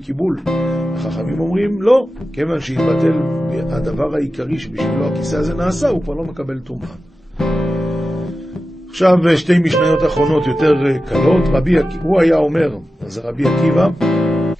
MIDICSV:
0, 0, Header, 1, 3, 480
1, 0, Start_track
1, 0, Key_signature, 0, "major"
1, 0, Tempo, 576923
1, 384, Time_signature, 4, 2, 24, 8
1, 12105, End_track
2, 0, Start_track
2, 0, Title_t, "Nylon-string guitar"
2, 0, Program_c, 0, 24
2, 8096, Note_on_c, 0, 72, 90
2, 8450, Note_off_c, 0, 72, 0
2, 8456, Note_on_c, 0, 69, 80
2, 8810, Note_off_c, 0, 69, 0
2, 8815, Note_on_c, 0, 67, 76
2, 9746, Note_off_c, 0, 67, 0
2, 9756, Note_on_c, 0, 67, 59
2, 11632, Note_off_c, 0, 67, 0
2, 12105, End_track
3, 0, Start_track
3, 0, Title_t, "Nylon-string guitar"
3, 0, Program_c, 1, 24
3, 379, Note_on_c, 1, 48, 49
3, 382, Note_on_c, 1, 52, 57
3, 384, Note_on_c, 1, 55, 53
3, 388, Note_on_c, 1, 60, 61
3, 390, Note_on_c, 1, 64, 58
3, 392, Note_on_c, 1, 72, 66
3, 1094, Note_off_c, 1, 48, 0
3, 1104, Note_on_c, 1, 48, 42
3, 1117, Note_off_c, 1, 52, 0
3, 1120, Note_on_c, 1, 52, 46
3, 1122, Note_off_c, 1, 55, 0
3, 1126, Note_on_c, 1, 55, 49
3, 1297, Note_off_c, 1, 48, 0
3, 1305, Note_off_c, 1, 52, 0
3, 1307, Note_off_c, 1, 55, 0
3, 1345, Note_on_c, 1, 48, 53
3, 1355, Note_on_c, 1, 52, 57
3, 1364, Note_on_c, 1, 55, 58
3, 1537, Note_off_c, 1, 48, 0
3, 1542, Note_off_c, 1, 52, 0
3, 1547, Note_off_c, 1, 55, 0
3, 1815, Note_on_c, 1, 48, 46
3, 1832, Note_on_c, 1, 52, 55
3, 1841, Note_on_c, 1, 55, 54
3, 2013, Note_off_c, 1, 48, 0
3, 2021, Note_off_c, 1, 52, 0
3, 2025, Note_off_c, 1, 55, 0
3, 2295, Note_on_c, 1, 48, 55
3, 2300, Note_on_c, 1, 52, 61
3, 2307, Note_on_c, 1, 55, 56
3, 2311, Note_off_c, 1, 60, 0
3, 2315, Note_off_c, 1, 64, 0
3, 2315, Note_on_c, 1, 60, 66
3, 2318, Note_on_c, 1, 64, 62
3, 2321, Note_off_c, 1, 72, 0
3, 2325, Note_on_c, 1, 72, 65
3, 3244, Note_off_c, 1, 48, 0
3, 3254, Note_on_c, 1, 48, 57
3, 3264, Note_off_c, 1, 52, 0
3, 3267, Note_on_c, 1, 52, 56
3, 3274, Note_off_c, 1, 55, 0
3, 3277, Note_on_c, 1, 55, 57
3, 3453, Note_off_c, 1, 48, 0
3, 3459, Note_off_c, 1, 52, 0
3, 3464, Note_off_c, 1, 55, 0
3, 3742, Note_on_c, 1, 48, 48
3, 3755, Note_on_c, 1, 52, 55
3, 3767, Note_on_c, 1, 55, 57
3, 3936, Note_off_c, 1, 48, 0
3, 3943, Note_off_c, 1, 52, 0
3, 3949, Note_off_c, 1, 55, 0
3, 3976, Note_off_c, 1, 72, 0
3, 3979, Note_on_c, 1, 72, 62
3, 3983, Note_off_c, 1, 64, 0
3, 3987, Note_off_c, 1, 60, 0
3, 3987, Note_on_c, 1, 64, 55
3, 3990, Note_on_c, 1, 60, 50
3, 4001, Note_on_c, 1, 55, 45
3, 4005, Note_on_c, 1, 52, 46
3, 4012, Note_on_c, 1, 45, 47
3, 4934, Note_off_c, 1, 45, 0
3, 4944, Note_on_c, 1, 45, 44
3, 4950, Note_off_c, 1, 52, 0
3, 4953, Note_on_c, 1, 52, 47
3, 4957, Note_off_c, 1, 55, 0
3, 4961, Note_on_c, 1, 55, 54
3, 5137, Note_off_c, 1, 45, 0
3, 5142, Note_off_c, 1, 52, 0
3, 5146, Note_off_c, 1, 55, 0
3, 5184, Note_on_c, 1, 45, 56
3, 5199, Note_on_c, 1, 52, 56
3, 5204, Note_on_c, 1, 55, 62
3, 5378, Note_off_c, 1, 45, 0
3, 5385, Note_off_c, 1, 52, 0
3, 5388, Note_off_c, 1, 55, 0
3, 5666, Note_on_c, 1, 45, 52
3, 5678, Note_on_c, 1, 52, 53
3, 5686, Note_on_c, 1, 55, 62
3, 5858, Note_off_c, 1, 45, 0
3, 5864, Note_off_c, 1, 52, 0
3, 5868, Note_off_c, 1, 55, 0
3, 6151, Note_on_c, 1, 45, 54
3, 6152, Note_on_c, 1, 52, 57
3, 6158, Note_on_c, 1, 55, 67
3, 6159, Note_off_c, 1, 60, 0
3, 6160, Note_off_c, 1, 64, 0
3, 6162, Note_on_c, 1, 60, 59
3, 6163, Note_on_c, 1, 64, 66
3, 6165, Note_off_c, 1, 72, 0
3, 6169, Note_on_c, 1, 72, 60
3, 6857, Note_off_c, 1, 45, 0
3, 6867, Note_on_c, 1, 45, 46
3, 6878, Note_off_c, 1, 52, 0
3, 6881, Note_on_c, 1, 52, 48
3, 6886, Note_off_c, 1, 55, 0
3, 6889, Note_on_c, 1, 55, 54
3, 7059, Note_off_c, 1, 45, 0
3, 7065, Note_off_c, 1, 52, 0
3, 7069, Note_off_c, 1, 55, 0
3, 7098, Note_on_c, 1, 45, 55
3, 7112, Note_on_c, 1, 52, 60
3, 7122, Note_on_c, 1, 55, 60
3, 7294, Note_off_c, 1, 45, 0
3, 7301, Note_off_c, 1, 52, 0
3, 7306, Note_off_c, 1, 55, 0
3, 7576, Note_on_c, 1, 45, 49
3, 7589, Note_on_c, 1, 52, 49
3, 7598, Note_on_c, 1, 55, 56
3, 7773, Note_off_c, 1, 45, 0
3, 7779, Note_off_c, 1, 52, 0
3, 7784, Note_off_c, 1, 55, 0
3, 8060, Note_on_c, 1, 48, 45
3, 8071, Note_on_c, 1, 52, 53
3, 8078, Note_on_c, 1, 55, 53
3, 8254, Note_off_c, 1, 48, 0
3, 8260, Note_off_c, 1, 52, 0
3, 8264, Note_off_c, 1, 55, 0
3, 8540, Note_on_c, 1, 48, 54
3, 8550, Note_on_c, 1, 52, 53
3, 8557, Note_on_c, 1, 55, 59
3, 8734, Note_off_c, 1, 48, 0
3, 8739, Note_off_c, 1, 52, 0
3, 8742, Note_off_c, 1, 55, 0
3, 8903, Note_on_c, 1, 48, 45
3, 8914, Note_on_c, 1, 52, 43
3, 8922, Note_on_c, 1, 55, 47
3, 9074, Note_off_c, 1, 60, 0
3, 9075, Note_off_c, 1, 64, 0
3, 9081, Note_off_c, 1, 72, 0
3, 9095, Note_off_c, 1, 48, 0
3, 9101, Note_off_c, 1, 52, 0
3, 9104, Note_off_c, 1, 55, 0
3, 9264, Note_on_c, 1, 48, 67
3, 9267, Note_on_c, 1, 52, 66
3, 9268, Note_on_c, 1, 55, 70
3, 9273, Note_on_c, 1, 60, 67
3, 9276, Note_on_c, 1, 64, 65
3, 9276, Note_on_c, 1, 72, 70
3, 9605, Note_off_c, 1, 48, 0
3, 9615, Note_on_c, 1, 48, 42
3, 9620, Note_off_c, 1, 52, 0
3, 9625, Note_off_c, 1, 55, 0
3, 9628, Note_off_c, 1, 60, 0
3, 9629, Note_off_c, 1, 64, 0
3, 9629, Note_off_c, 1, 72, 0
3, 9630, Note_on_c, 1, 52, 45
3, 9635, Note_on_c, 1, 55, 47
3, 9811, Note_off_c, 1, 48, 0
3, 9818, Note_off_c, 1, 52, 0
3, 9821, Note_off_c, 1, 55, 0
3, 9975, Note_on_c, 1, 48, 45
3, 9992, Note_on_c, 1, 52, 47
3, 9996, Note_on_c, 1, 55, 49
3, 10170, Note_off_c, 1, 48, 0
3, 10179, Note_off_c, 1, 52, 0
3, 10181, Note_off_c, 1, 55, 0
3, 10462, Note_on_c, 1, 48, 58
3, 10469, Note_on_c, 1, 52, 62
3, 10481, Note_on_c, 1, 55, 61
3, 10653, Note_off_c, 1, 48, 0
3, 10657, Note_off_c, 1, 52, 0
3, 10663, Note_off_c, 1, 55, 0
3, 10821, Note_on_c, 1, 48, 49
3, 10830, Note_on_c, 1, 52, 49
3, 10840, Note_on_c, 1, 55, 52
3, 11013, Note_off_c, 1, 48, 0
3, 11017, Note_off_c, 1, 52, 0
3, 11022, Note_off_c, 1, 55, 0
3, 11180, Note_on_c, 1, 48, 78
3, 11182, Note_on_c, 1, 52, 73
3, 11187, Note_on_c, 1, 55, 66
3, 11190, Note_on_c, 1, 60, 81
3, 11194, Note_on_c, 1, 64, 79
3, 11194, Note_on_c, 1, 72, 76
3, 11525, Note_off_c, 1, 48, 0
3, 11535, Note_on_c, 1, 48, 51
3, 11537, Note_off_c, 1, 52, 0
3, 11543, Note_off_c, 1, 55, 0
3, 11544, Note_off_c, 1, 60, 0
3, 11546, Note_off_c, 1, 64, 0
3, 11546, Note_off_c, 1, 72, 0
3, 11547, Note_on_c, 1, 52, 57
3, 11558, Note_on_c, 1, 55, 55
3, 11648, Note_off_c, 1, 52, 0
3, 11648, Note_off_c, 1, 55, 0
3, 11650, Note_off_c, 1, 48, 0
3, 11653, Note_on_c, 1, 45, 78
3, 11658, Note_on_c, 1, 52, 75
3, 11658, Note_on_c, 1, 55, 73
3, 11661, Note_on_c, 1, 60, 76
3, 11665, Note_on_c, 1, 64, 82
3, 11668, Note_on_c, 1, 72, 84
3, 12105, Note_off_c, 1, 45, 0
3, 12105, Note_off_c, 1, 52, 0
3, 12105, Note_off_c, 1, 55, 0
3, 12105, Note_off_c, 1, 60, 0
3, 12105, Note_off_c, 1, 64, 0
3, 12105, Note_off_c, 1, 72, 0
3, 12105, End_track
0, 0, End_of_file